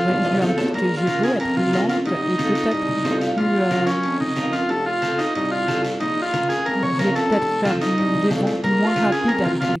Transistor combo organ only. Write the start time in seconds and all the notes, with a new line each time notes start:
Already playing: F4
0.75 A#4
0.97 F4
1.24 G#4
1.41 A#4
1.57 F4
1.74 F4
1.90 F4
2.06 D#4
2.22 D#4
3.38 F4
3.60 F4
3.87 C#4
4.20 D#4
4.53 F4
4.70 A4
4.86 F4
5.18 D#4
5.35 D#4
5.51 F4
6.00 D#4
6.22 F4
6.49 G#4
6.66 A#4
6.83 C#5
6.99 A#4
7.15 A4
7.65 F4
7.81 D#4
8.64 A#4
8.85 F4
9.12 G#4
9.28 A#4
9.44 F4
9.60 F4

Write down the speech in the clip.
ouais, je leur dis que j'ai beau être lente et peut-être plus. euh, je vais peut-être faire des ventes moins rapides avec les